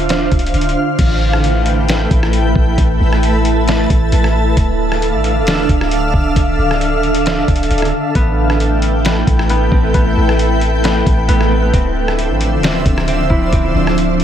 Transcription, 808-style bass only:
0.00 0.28 D1 loud
0.32 0.53 D1 loud
0.54 0.75 D1 loud
0.99 2.07 A1 loud
2.11 2.54 A1 loud
2.55 2.77 A1 loud
2.78 2.99 A1 loud
3.00 3.86 A1 loud
3.90 4.11 A1 loud
4.12 4.55 A1 loud
4.57 5.15 D1 loud
5.13 5.42 A1 loud
5.41 5.68 D1 loud
5.69 6.12 D1 loud
6.14 6.35 D1 loud
6.36 6.58 D1 loud
6.59 7.45 D1 loud
7.48 7.70 D1 loud
7.71 7.92 D1 loud
8.15 9.23 A1 loud
9.27 9.70 A1 loud
9.72 9.93 A1 loud
9.94 10.16 A1 loud
10.17 11.03 A1 loud
11.06 11.28 A1 loud
11.29 11.72 A1 loud
11.74 12.31 D1 loud
12.30 12.59 A1 loud
12.57 12.84 D1 loud
12.86 13.29 D1 loud
13.30 13.52 D1 loud
13.53 13.74 D1 loud
13.75 14.24 D1 loud

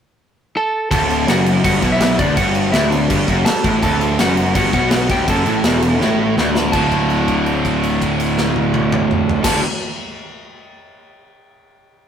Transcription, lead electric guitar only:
0.57 0.90 A4 medium
0.57 0.90 A5 medium
0.91 1.25 A4 medium
0.91 1.29 A5 medium
1.29 1.62 F#4 medium
1.29 1.64 F#5 medium
1.64 1.89 F#4 medium
1.64 1.92 F#5 medium
1.92 2.17 E4 medium
1.92 2.20 E5 loud
2.19 2.36 D4 medium
2.19 2.38 D5 medium
2.36 2.71 F#4 medium
2.36 2.72 F#5 medium
2.72 2.90 E4 medium
2.72 2.91 E5 medium
2.90 3.25 D4 medium
2.90 3.27 D5 medium
3.45 3.80 A4 medium
3.45 3.82 A5 medium
3.83 4.17 A4 medium
3.83 4.17 A5 loud
4.21 4.54 F#4 medium
4.21 4.54 F#5 medium
4.56 4.73 F#4 medium
4.56 4.73 F#5 medium
4.74 5.08 F#4 medium
4.74 5.11 F#5 medium
5.11 5.28 G4 medium
5.11 5.29 G5 medium
5.29 6.34 A4 medium
5.29 6.34 A5 medium
6.72 9.35 A5 medium
9.44 9.60 A5 medium

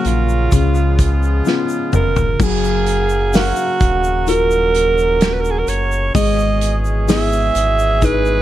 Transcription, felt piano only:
0.00 0.48 C#3 medium
0.00 0.50 F#3 medium
0.00 0.50 A#3 medium
0.00 0.50 C#4 soft
0.53 2.36 C#3 medium
1.46 2.37 B3 medium
1.46 2.37 C#4 soft
1.46 2.37 F4 medium
2.40 6.11 F#3 medium
3.34 4.25 F#4 soft
3.34 4.25 A#4 medium
3.34 4.25 F5 medium
4.28 5.18 F4 soft
4.28 5.18 F#4 soft
4.28 5.19 A#4 medium
6.15 8.41 G#3 medium
7.08 7.99 B3 medium
7.08 7.99 E4 medium
7.08 8.00 G#4 medium
8.02 8.41 D#4 medium
8.02 8.41 E4 soft
8.02 8.41 G#4 medium

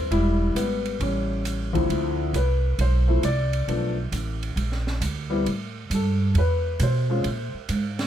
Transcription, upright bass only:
0.11 0.52 E1 medium
0.55 0.97 G#1 medium
1.00 1.85 A1 medium
1.89 2.32 D2 medium
2.33 2.77 C2 medium
2.79 3.22 B1 medium
3.23 3.66 C2 medium
3.68 4.11 B1 medium
4.12 4.55 A1 medium
4.56 5.00 A#1 medium
5.01 5.44 D2 medium
5.46 5.89 A2 medium
5.90 6.34 G2 medium
6.34 6.78 E2 medium
6.80 7.23 B2 loud
7.25 7.52 A#2 medium
7.54 muted upright bass stroke soft
7.69 8.07 G#2 medium

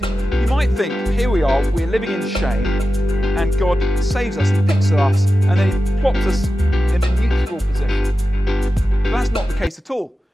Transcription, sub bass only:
0.03 0.29 F1 medium
0.32 0.74 B1 loud
1.06 1.75 G1 loud
2.36 2.62 G1 medium
2.65 3.36 G1 medium
3.39 4.08 G1 medium
4.40 5.69 G2 medium
5.72 6.41 G1 loud
6.59 6.71 D2 medium
6.73 7.43 B1 loud
7.60 9.32 G1 loud
9.35 9.61 F1 medium
9.64 9.67 B1 medium

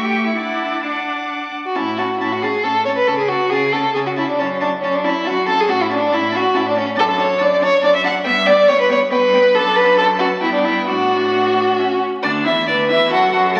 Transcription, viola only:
0.00 0.37 A3 medium
0.37 1.52 D4 medium
1.75 1.83 C#4 medium
1.98 2.06 C#4 soft
2.20 2.28 C#4 soft
2.42 2.50 C#4 soft
2.64 2.72 C#4 soft
2.87 2.95 C#4 soft
3.08 3.16 C#4 medium
3.30 3.38 C#4 soft
3.52 3.60 C#4 soft
3.74 3.82 C#4 medium
3.95 4.03 C#4 medium
4.18 4.26 C#4 soft
4.40 4.48 C#4 medium
4.62 4.70 C#4 medium
4.82 4.90 C#4 soft
5.04 5.12 C#4 medium
5.25 5.33 C#4 medium
5.47 5.55 C#4 soft
5.68 5.76 C#4 medium
5.89 5.97 C#4 medium
6.12 6.20 C#4 medium
6.33 6.41 C#4 medium
6.53 6.61 C#4 medium
6.75 6.83 C#4 medium
6.97 7.05 D4 medium
7.17 7.25 D4 medium
7.40 7.48 D4 medium
7.61 7.69 D4 medium
7.83 7.91 D4 medium
8.03 8.11 D4 medium
8.25 8.33 B3 medium
8.46 8.54 B3 medium
8.68 8.76 B3 medium
8.89 8.97 B3 medium
9.10 9.18 B3 medium
9.32 9.40 B3 medium
9.54 9.95 D4 medium
9.97 10.05 D4 medium
10.19 10.27 C#4 medium
10.41 10.89 B3 medium
10.87 11.80 D4 medium
11.79 12.03 C#4 medium
12.23 12.46 D4 medium
12.45 12.66 E4 medium
12.67 12.91 D4 medium
12.89 13.10 E4 medium
13.10 13.32 F#4 medium
13.32 13.53 F#4 medium
13.54 13.60 A4 medium

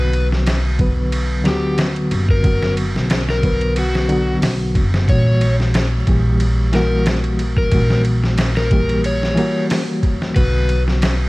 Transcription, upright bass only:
0.00 1.46 B1 medium
1.46 2.09 D2 medium
2.11 2.92 F#1 medium
2.95 4.39 B1 medium
4.42 4.77 B1 medium
4.75 5.04 F#1 medium
5.08 6.04 A#1 medium
6.07 7.69 A#1 medium
7.72 9.34 A#1 medium
10.36 11.28 B1 medium

